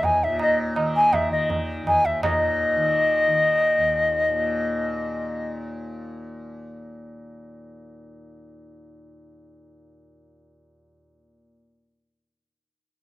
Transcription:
0.00 1.80 D#2 medium
0.00 0.25 A#2 medium
0.00 0.76 D#3 medium
0.00 tabla na medium
0.00 tabla ge medium
0.04 0.25 G#5 loud
0.24 2.25 A#2 medium
0.24 0.41 E5 loud
0.39 0.59 D#5 medium
0.39 tabla na medium
0.76 1.29 D#3 medium
0.76 tabla na medium
0.96 1.15 G#5 loud
1.13 1.32 E5 loud
1.13 tabla na medium
1.13 tabla ge medium
1.29 2.75 D#3 medium
1.29 1.49 D#5 medium
1.50 tabla tin medium
1.50 tabla ge medium
1.81 3.77 D#2 medium
1.87 2.07 G#5 loud
1.87 tabla na medium
1.87 tabla ge medium
2.05 2.23 E5 loud
2.05 tabla te medium
2.23 4.28 A#2 medium
2.23 5.53 D#5 loud
2.23 tabla na loud
2.23 tabla ge loud
2.75 3.27 D#3 medium
3.27 10.42 D#3 medium
3.77 10.92 D#2 medium
4.28 11.43 A#2 medium

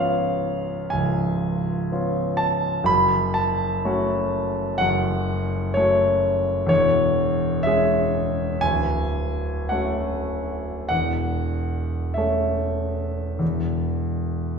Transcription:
0.00 0.88 C#1 soft
0.00 0.88 C#2 soft
0.00 0.88 B3 soft
0.00 0.88 C#4 soft
0.00 0.88 F4 soft
0.00 2.92 C#5 medium
0.00 0.91 F5 medium
0.90 2.86 C#1 soft
0.90 2.86 C#2 soft
0.90 2.39 G#5 medium
1.92 2.86 B3 soft
1.92 2.86 C#4 soft
1.92 2.86 F4 soft
2.37 2.87 A5 medium
2.84 4.74 F#1 soft
2.84 4.74 F#2 medium
2.84 3.36 B5 medium
3.34 4.79 A5 medium
3.85 4.77 A3 soft
3.85 4.77 C#4 soft
3.85 4.77 F#4 soft
4.78 6.66 F#1 soft
4.78 6.66 F#2 medium
4.78 5.74 F#5 medium
5.74 6.67 A3 soft
5.74 6.67 C#4 soft
5.74 6.67 F#4 soft
5.74 6.67 C#5 medium
6.67 8.58 E1 medium
6.67 8.57 E2 medium
6.67 7.64 C#5 medium
7.63 8.59 G#3 soft
7.63 8.59 C#4 soft
7.63 8.60 G#4 soft
7.63 8.62 E5 medium
8.61 10.87 D1 soft
8.61 10.87 D2 soft
8.61 9.69 G#5 medium
9.69 10.87 A3 soft
9.69 10.88 C#4 soft
9.69 10.88 F#4 soft
9.69 10.87 F#5 medium
10.89 13.37 E1 soft
10.89 13.37 E2 soft
10.89 12.16 F#5 medium
12.14 13.37 A3 soft
12.14 13.37 C#4 soft
12.14 14.58 E5 medium
12.18 13.37 A4 soft
13.39 14.58 E1 soft
13.39 14.58 E2 soft

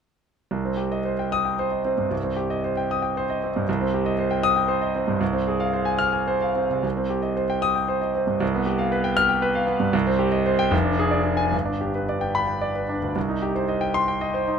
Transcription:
0.51 2.07 C2 medium
0.65 0.86 C4 soft
0.77 0.99 G4 soft
0.92 1.13 D#5 soft
1.05 1.27 C5 soft
1.19 1.40 G5 soft
1.32 1.53 D#6 medium
1.45 1.67 G5 soft
1.59 1.80 C5 medium
1.71 1.93 D#5 soft
1.85 2.06 C4 soft
1.98 2.19 G2 soft
2.11 3.63 C2 medium
2.24 2.45 C4 soft
2.36 2.58 G4 medium
2.50 2.72 D#5 medium
2.64 2.85 C5 soft
2.77 2.98 G5 medium
2.91 3.11 D#6 medium
3.02 3.23 G5 medium
3.17 3.37 C5 medium
3.30 3.50 D#5 medium
3.44 3.63 C4 medium
3.56 3.68 G2 medium
3.69 5.17 C2 medium
3.81 4.01 C4 medium
3.94 4.14 G4 medium
4.06 4.26 D#5 medium
4.19 4.39 C5 medium
4.31 4.51 G5 medium
4.43 4.64 D#6 medium
4.56 4.77 G5 medium
4.68 4.89 C5 medium
4.82 5.02 D#5 medium
4.95 5.16 C4 medium
5.08 5.21 G2 medium
5.21 6.80 C2 medium
5.33 5.54 C4 medium
5.48 5.68 G#4 medium
5.60 5.81 F5 medium
5.73 5.95 C5 medium
5.85 6.08 G#5 medium
5.99 6.21 F6 medium
6.13 6.36 G#5 soft
6.28 6.50 C5 medium
6.42 6.65 F5 soft
6.56 6.78 C4 soft
6.70 6.84 C3 soft
6.83 8.37 C2 medium
6.97 7.18 C4 soft
7.10 7.32 G4 medium
7.22 7.44 D#5 soft
7.37 7.58 C5 medium
7.50 7.71 G5 medium
7.62 7.84 D#6 medium
7.75 7.97 G5 soft
7.88 8.10 C5 medium
8.01 8.23 D#5 soft
8.15 8.36 C4 soft
8.27 8.41 G2 soft
8.41 9.89 C2 medium
8.54 8.75 B3 medium
8.66 8.87 G4 medium
8.79 8.99 F5 medium
8.92 9.12 B4 medium
9.04 9.25 G5 medium
9.17 9.37 F6 loud
9.29 9.50 G5 medium
9.42 9.63 B4 medium
9.55 9.75 F5 medium
9.67 9.88 B3 medium
9.80 9.93 G2 medium
9.93 10.70 C2 medium
10.07 10.27 C4 medium
10.19 10.40 G4 medium
10.32 10.53 D#5 medium
10.46 10.67 C5 medium
10.59 10.72 G5 medium
10.71 11.50 F1 medium
10.85 11.07 D4 medium
10.99 11.21 G#4 medium
11.11 11.33 D5 medium
11.24 11.47 G#4 medium
11.37 11.52 G#5 medium
11.51 13.11 G1 medium
11.65 11.88 D4 medium
11.81 12.03 G4 soft
11.95 12.16 B4 soft
12.09 12.30 D5 soft
12.21 12.43 G5 medium
12.35 12.56 B5 medium
12.47 12.69 G5 soft
12.61 12.83 D5 medium
12.75 12.97 B4 soft
12.89 13.10 D4 soft
13.02 13.15 D2 soft
13.16 14.58 C2 medium
13.29 13.50 D#4 medium
13.42 13.64 G4 medium
13.55 13.77 C5 medium
13.69 13.90 D#5 medium
13.81 14.03 G5 medium
13.94 14.16 C6 medium
14.08 14.30 G5 medium
14.21 14.43 D#5 medium
14.34 14.55 C5 medium
14.48 14.58 D#4 medium

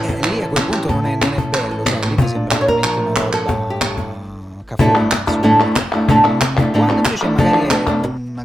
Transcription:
0.00 0.87 A2 medium
0.00 0.22 E3 soft
0.00 0.56 C#4 soft
0.00 0.88 E4 soft
0.08 0.40 A4 soft
0.08 cajon bass medium
0.08 cajon slap soft
0.23 0.87 E3 medium
0.23 clap medium
0.42 0.73 A4 soft
0.57 0.88 C#4 soft
0.57 cajon slap medium
0.57 clap medium
0.73 0.87 G4 soft
0.73 clap medium
0.89 1.86 A2 medium
0.89 1.37 A4 medium
0.89 cajon bass medium
0.89 cajon slap soft
1.05 2.17 E4 soft
1.05 cajon slap soft
1.22 2.17 C#4 soft
1.22 cajon slap medium
1.22 clap medium
1.38 1.70 A4 soft
1.38 cajon bass medium
1.54 2.17 E3 medium
1.54 clap medium
1.71 2.17 A4 medium
1.86 2.02 G2 medium
1.86 cajon slap medium
1.86 clap medium
2.03 2.17 A2 medium
2.03 clap medium
2.18 3.46 A#2 medium
2.18 2.94 F4 medium
2.18 cajon bass medium
2.35 2.50 D4 soft
2.35 cajon slap soft
2.51 3.47 D4 soft
2.51 cajon slap medium
2.51 clap medium
2.61 2.68 C#5 medium
2.68 3.33 A#4 medium
2.68 cajon bass medium
2.68 cajon slap soft
2.84 3.47 F3 medium
2.84 clap medium
3.16 cajon slap medium
3.16 clap medium
3.33 3.80 A4 medium
3.33 clap medium
3.48 4.11 A2 medium
3.48 cajon bass medium
3.48 cajon slap soft
3.65 cajon slap soft
3.70 3.97 G4 medium
3.81 4.79 A4 medium
3.81 cajon slap medium
3.81 clap medium
3.98 4.12 E4 soft
3.98 cajon bass medium
3.98 cajon slap soft
4.79 4.95 A2 medium
4.79 4.95 D3 medium
4.79 4.95 A3 medium
4.79 4.95 D4 medium
4.79 4.95 E4 medium
4.79 4.95 A4 medium
4.79 cajon bass medium
4.96 5.10 A3 soft
4.96 5.10 D4 soft
4.96 5.10 E4 soft
4.96 5.11 A4 medium
5.11 muted nylon-string guitar stroke medium
5.11 cajon slap loud
5.11 clap medium
5.27 5.42 A3 soft
5.27 5.42 D4 soft
5.27 5.43 E4 medium
5.27 5.43 A4 medium
5.27 cajon bass medium
5.27 cajon slap soft
5.27 clap soft
5.43 5.59 A2 medium
5.43 5.59 D3 medium
5.43 5.59 A3 medium
5.43 5.59 D4 medium
5.43 5.60 E4 medium
5.43 5.59 A4 medium
5.60 5.76 A3 soft
5.60 5.76 D4 soft
5.60 5.76 E4 medium
5.60 5.76 A4 medium
5.60 cajon slap soft
5.76 muted nylon-string guitar stroke medium
5.76 cajon slap medium
5.76 clap medium
5.92 6.09 A3 soft
5.92 6.09 D4 soft
5.92 6.09 E4 medium
5.92 6.08 A4 medium
5.92 clap soft
6.08 6.24 A2 medium
6.08 6.25 D3 medium
6.08 6.25 A3 medium
6.08 6.24 D4 medium
6.08 6.24 E4 medium
6.08 6.24 A4 medium
6.08 cajon bass medium
6.25 6.40 A3 soft
6.25 6.40 D4 soft
6.25 6.40 E4 medium
6.25 6.40 A4 medium
6.41 muted nylon-string guitar stroke medium
6.41 cajon slap medium
6.41 clap medium
6.57 6.73 A3 soft
6.57 6.74 D4 medium
6.57 6.73 E4 medium
6.57 6.73 A4 medium
6.57 cajon bass medium
6.57 clap medium
6.74 6.89 A2 medium
6.74 6.89 D3 medium
6.74 6.90 A3 medium
6.74 6.90 D4 medium
6.74 6.89 E4 medium
6.74 6.89 A4 medium
6.90 7.05 A3 soft
6.90 7.06 D4 soft
6.90 7.06 E4 medium
6.90 7.05 A4 medium
6.90 cajon slap soft
7.05 muted nylon-string guitar stroke medium
7.05 cajon slap loud
7.05 clap medium
7.21 7.38 A3 soft
7.21 7.38 D4 soft
7.21 7.38 E4 soft
7.21 7.38 A4 medium
7.21 clap soft
7.38 7.70 D3 medium
7.38 7.70 F3 medium
7.38 7.70 A3 medium
7.38 7.70 D4 medium
7.38 7.71 A4 medium
7.38 cajon bass medium
7.70 7.86 F3 medium
7.70 7.87 A3 medium
7.70 7.87 D4 medium
7.70 7.86 A4 medium
7.70 cajon slap medium
7.70 clap medium
7.87 8.03 A3 soft
7.87 8.03 D4 medium
7.87 8.03 A4 medium
7.87 cajon bass medium
7.87 cajon slap soft
7.87 clap medium
8.03 muted nylon-string guitar stroke medium
8.03 cajon slap soft

